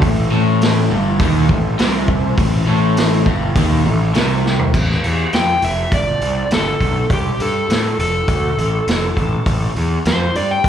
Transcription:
0.02 picked electric bass A1, overdriven electric guitar A2, tonewheel organ E3 A3 C4 E4, kick, open hi-hat
0.31 picked electric bass A1, overdriven electric guitar A2
0.61 snare, open hi-hat
0.91 picked electric bass G1, overdriven electric guitar G2
1.20 picked electric bass D#2, overdriven electric guitar D#3, kick, open hi-hat
1.49 picked electric bass A1, overdriven electric guitar A2, kick
1.79 picked electric bass C2, overdriven electric guitar C3, snare, open hi-hat
2.08 kick
2.36 picked electric bass A1, overdriven electric guitar A2, tonewheel organ E3 A3 C4 E4, kick, open hi-hat
2.68 picked electric bass A1, overdriven electric guitar A2
2.97 snare, open hi-hat
3.26 picked electric bass G1, overdriven electric guitar G2, kick
3.56 picked electric bass D#2, overdriven electric guitar D#3, kick, open hi-hat
3.85 picked electric bass A1, overdriven electric guitar A2
4.14 picked electric bass C2, overdriven electric guitar C3, snare, open hi-hat
4.46 snare
4.59 floor tom
4.74 picked electric bass A1, kick, crash
4.91 snare
5.04 picked electric bass E2, open hi-hat
5.33 picked electric bass F2, electric slide guitar G5, snare, open hi-hat
5.62 picked electric bass F1, electric slide guitar E5, open hi-hat
5.92 picked electric bass G1, electric slide guitar D5, kick, open hi-hat
6.21 picked electric bass C2, open hi-hat
6.51 picked electric bass G1, electric slide guitar A4, snare, open hi-hat
6.80 picked electric bass B1, kick, open hi-hat
7.10 picked electric bass C2, electric slide guitar G4, kick, open hi-hat
7.40 picked electric bass G2, electric slide guitar A4, open hi-hat
7.69 picked electric bass A2, snare, open hi-hat
7.99 picked electric bass F1, electric slide guitar A4, open hi-hat
8.28 picked electric bass D2, kick, open hi-hat
8.57 picked electric bass A1, open hi-hat
8.87 picked electric bass F1, snare, open hi-hat
9.17 picked electric bass A1, kick, open hi-hat
9.46 picked electric bass A1, kick, open hi-hat
9.76 picked electric bass E2, open hi-hat
10.05 picked electric bass F2, electric slide guitar C5, snare, open hi-hat
10.35 picked electric bass G2, electric slide guitar D5, open hi-hat
10.51 electric slide guitar G5
10.64 picked electric bass G1, kick, open hi-hat

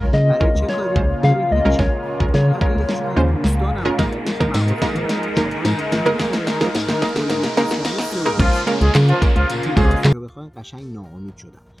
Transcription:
Already playing: analog synth pad C#3 A#3 F4, riser
0.00 synth pluck G#3 C#4 F4 A#4, kick
0.13 fm bass C#3, soft synth lead D#5, snare
0.41 synth pluck G#3 C#4 F4 A#4, kick
0.55 fm bass C#2
0.69 soft synth lead C#5, snare
0.96 fm bass C#2, synth pluck G#3 C#4 F4 C5, kick
1.24 fm bass C#3, soft synth lead F5, snare
1.51 fm bass C#2, soft synth lead D#5
1.65 fm bass C2, synth pluck G#3 C#4 F4 A#4
1.79 fm bass C#2, synth pluck G#3 C#4 F4 A#4, soft synth lead C#5, kick, snare
2.20 fm bass C#2, synth pluck G#3 C#4 F4 A#4, kick
2.34 fm bass C#3, soft synth lead C#5, snare
2.61 synth pluck G#3 C#4 F4 A#4, soft synth lead C#5, kick
2.75 fm bass C#2
2.89 snare
3.17 fm bass D#2, synth pluck G#3 C#4 F4 C5
3.44 fm bass C#2, snare
3.71 fm bass F#1
3.85 synth pluck G#3 C#4 F4 A#4
3.99 fm bass G#1, synth pluck G#3 A#3 D#4 A#4, analog synth pad G#3 D#4 A#4, kick, snare, closed hi-hat, tambourine
4.13 closed hi-hat
4.27 snare, closed hi-hat, tambourine
4.40 fm bass G#1, synth pluck G#3 A#3 D#4 A#4, kick, closed hi-hat, tambourine
4.54 fm bass G#2, snare, closed hi-hat, tambourine
4.68 closed hi-hat
4.82 synth pluck G#3 A#3 D#4 A#4, kick, snare, closed hi-hat, tambourine
4.95 fm bass G#1, closed hi-hat, tambourine
5.09 snare, closed hi-hat, tambourine
5.23 closed hi-hat
5.37 fm bass G#1, synth pluck G#3 A#3 D#4 A#4, kick, snare, closed hi-hat, tambourine
5.51 closed hi-hat
5.64 fm bass G#2, snare, closed hi-hat, tambourine
5.78 closed hi-hat
5.92 fm bass G#1, snare, closed hi-hat, tambourine
6.05 fm bass F#1, synth pluck G#3 A#3 D#4 A#4, closed hi-hat
6.19 fm bass G#1, synth pluck G#3 A#3 D#4 A#4, kick, snare, closed hi-hat, tambourine
6.33 snare, closed hi-hat
6.47 snare, closed hi-hat, tambourine
6.61 fm bass G#1, synth pluck G#3 A#3 D#4 A#4, kick, snare, closed hi-hat
6.74 fm bass G#2, snare, closed hi-hat, tambourine
6.88 snare, closed hi-hat
7.02 synth pluck G#3 A#3 D#4 A#4, kick, snare, closed hi-hat, tambourine
7.16 fm bass G#1, snare, closed hi-hat, tambourine
7.29 fm bass G#2, snare, closed hi-hat, tambourine
7.43 snare, closed hi-hat, tambourine
7.57 fm bass D#2, synth pluck G#3 A#3 D#4 A#4, snare, closed hi-hat, tambourine
7.71 snare, closed hi-hat
7.84 snare, closed hi-hat, tambourine
7.98 fm bass G#1, snare, closed hi-hat
8.12 fm bass C2, open hi-hat, tambourine
8.26 synth pluck G#3 A#3 D#4 A#4, closed hi-hat
8.39 fm bass C#2, analog synth pad C#3 A#3 F4, horn section F3 F4, synth pluck G#3 A#3 C#4 F4 A#4, kick, closed hi-hat, crash, tambourine, downlifter
8.53 closed hi-hat
8.67 synth pluck G#3 A#3 C#4 F4 A#4, closed hi-hat, tambourine
8.81 fm bass C#2, horn section G#3 G#4, closed hi-hat
8.94 fm bass C#3, snare, clap, closed hi-hat, tambourine
9.08 horn section F3 F4, closed hi-hat
9.21 synth pluck G#3 A#3 C#4 F4 A#4, kick, closed hi-hat, tambourine
9.36 fm bass C#2, horn section F3 F4, closed hi-hat
9.50 closed hi-hat, tambourine
9.63 closed hi-hat, tambourine
9.77 fm bass C#2, synth pluck G#3 A#3 C#4 F4 C5, horn section G#3 G#4, kick, closed hi-hat, tambourine
9.91 closed hi-hat
10.05 fm bass C#3, snare, clap, closed hi-hat, tambourine

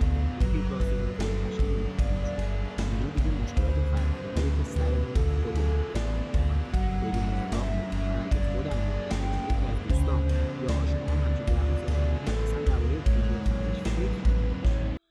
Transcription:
Already playing: distorted electric guitar C4 A4, soft synth lead A4
0.01 sub bass D2, distorted electric guitar F#4, kick, ride
0.40 sub bass G1, distorted electric guitar G3, soft synth lead B4, kick, ride
0.80 sub bass G1, distorted electric guitar D4, kick, ride
1.18 sub bass G1, distorted electric guitar G3, soft synth lead A4, snare, ride
1.59 sub bass G1, distorted electric guitar D4, kick, ride
1.98 sub bass G1, distorted electric guitar B3, soft synth lead D5, kick, ride
2.37 sub bass G1, distorted electric guitar A4, ride
2.77 sub bass G1, distorted electric guitar D4, snare, ride
3.17 sub bass G1, distorted electric guitar B3, kick, ride
3.57 sub bass D2, distorted electric guitar D3, soft synth lead C5, kick, ride
3.96 distorted electric guitar C4, ride
4.35 sub bass D2, distorted electric guitar D3, soft synth lead B4, snare, ride
4.75 sub bass D2, distorted electric guitar C4, ride
5.15 sub bass D2, distorted electric guitar F#4, soft synth lead A4, kick, ride
5.54 sub bass D2, distorted electric guitar A4, ride
5.94 sub bass A1, distorted electric guitar C4, soft synth lead D5, snare, ride
6.34 sub bass D2, distorted electric guitar F#4, kick, ride
6.73 sub bass G1, distorted electric guitar G3, soft synth lead F#5, kick, ride
7.12 sub bass G1, distorted electric guitar D4, ride
7.51 sub bass G1, distorted electric guitar G3, soft synth lead E5, snare, ride
7.91 sub bass G1, distorted electric guitar D4, ride
8.30 sub bass G1, distorted electric guitar B3, soft synth lead D5, kick, ride
8.70 sub bass G1, distorted electric guitar A4, ride
9.09 sub bass G1, distorted electric guitar D4, soft synth lead G5, snare, ride
9.32 snare
9.49 sub bass G1, distorted electric guitar B3, kick, ride
9.89 sub bass D2, distorted electric guitar D3, soft synth lead C5, kick, ride
10.28 distorted electric guitar C4, ride
10.68 sub bass D2, distorted electric guitar D3, soft synth lead D5, snare, ride
11.07 sub bass D2, distorted electric guitar C4, ride
11.47 sub bass D2, distorted electric guitar F#4, soft synth lead D5, kick, ride
11.87 sub bass D2, distorted electric guitar A4, ride
12.26 sub bass A1, distorted electric guitar C4, soft synth lead A4, snare, ride
12.67 sub bass D2, distorted electric guitar F#4, kick, ride
13.05 sub bass A1, distorted electric guitar A2, soft synth lead C#5, kick, ride
13.46 sub bass A1, distorted electric guitar G3, kick, ride
13.84 sub bass A1, distorted electric guitar G3, soft synth lead B4, snare, ride
14.24 sub bass A1, distorted electric guitar C#4, kick, ride
14.64 sub bass A1, distorted electric guitar E4, soft synth lead C#5, kick, snare

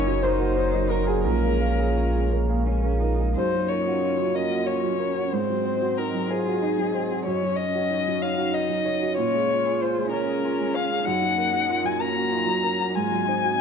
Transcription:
Already playing: sub bass F#1, grand piano F#2 F#3 D#4 F#4 A#4 C#5 D#5, analog synth pad F#3 A#3 D#5, cello C#4, harp C#4 D#4 A#4 D#5 F#5 G#5, violin C#5
0.07 grand piano F#3
0.22 cello D#4, harp D#4, grand piano A#4 C5, violin C5
0.39 grand piano F#4, harp A#4
0.56 grand piano D#4, harp A#4
0.74 grand piano F#3, harp D#4
0.90 harp F#4, grand piano A#4, violin A#4
1.07 grand piano F#4 G#4, violin G#4, harp G#4
1.24 sub bass A#1, grand piano A#2 A#4, analog synth pad G#3 F4 C#5, cello C#4, violin A#4, harp A#4
1.43 grand piano G#3, harp F5
1.61 grand piano A#4, harp F5
1.78 grand piano G#4, harp A#4
1.96 grand piano C#4, harp G#5
2.15 grand piano G#3
2.30 cello A#3, harp A#4, grand piano A#4
2.49 grand piano G#4, harp F5
2.65 cello C#4, grand piano C#4, harp F5
2.84 grand piano G#3, harp A#4
3.00 cello D#4, grand piano A#4
3.19 grand piano G#4, harp G#5
3.35 grand piano F#2, analog synth pad A#3 C#4 F4, cello D#4, violin C5
3.54 grand piano F#3
3.69 grand piano A#4, violin C#5
3.87 grand piano F#4
4.03 grand piano F4
4.19 grand piano F#3
4.34 cello C#4, grand piano A#4, violin D#5
4.50 grand piano F#4
4.67 grand piano F4, violin C#5
4.83 grand piano F#3
5.00 grand piano A#4
5.17 grand piano F#4
5.32 grand piano G#2, analog synth pad F#3 C4 D#5, cello C4, violin C5
5.49 grand piano F#3
5.65 grand piano C5
5.82 grand piano F#4
5.98 grand piano D#4, violin A#4
6.14 grand piano F#3
6.29 cello F4, violin G#4, grand piano C5
6.47 grand piano F#4
6.62 grand piano D#4, cello D#4
6.78 grand piano F#3
6.94 cello C4, grand piano C5
7.10 grand piano F#4
7.25 grand piano F#2, cello C#4, analog synth pad C#4, violin C#5
7.43 grand piano F#3
7.57 grand piano C#5, violin D#5
7.74 grand piano F#4
7.90 grand piano D#4
8.07 grand piano F#3
8.22 cello D#4, grand piano C#5, violin F5
8.38 grand piano F#4
8.53 grand piano D#4, violin D#5
8.69 grand piano F#3
8.85 grand piano C#5
9.02 grand piano F#4
9.17 grand piano A#2, cello F4, analog synth pad G#4 G#5, violin C#5
9.34 grand piano G#3
9.50 grand piano C#5
9.66 grand piano G#4
9.81 grand piano F4, violin C5
9.97 grand piano G#3
10.12 cello C#4, violin A#4, grand piano C#5
10.28 grand piano G#4
10.44 grand piano F4
10.60 grand piano G#3
10.74 grand piano C#5, violin F5
10.91 grand piano G#4
11.05 grand piano F#2, analog synth pad F#3 A#3, cello D#4, violin F#5
11.22 grand piano F#3
11.38 grand piano A#4
11.53 grand piano F#4
11.69 grand piano F4
11.84 grand piano F#3, violin G#5
12.00 cello C#4, grand piano A#4, violin A#5
12.16 grand piano F#4
12.31 cello D#4, grand piano F4
12.46 grand piano F#3
12.62 cello C#4, grand piano A#4
12.80 grand piano F#4
12.95 grand piano G#2, analog synth pad C4 D#5, cello F4, violin G#5
13.12 grand piano F#3
13.27 cello D#4, grand piano C5
13.44 grand piano F#4

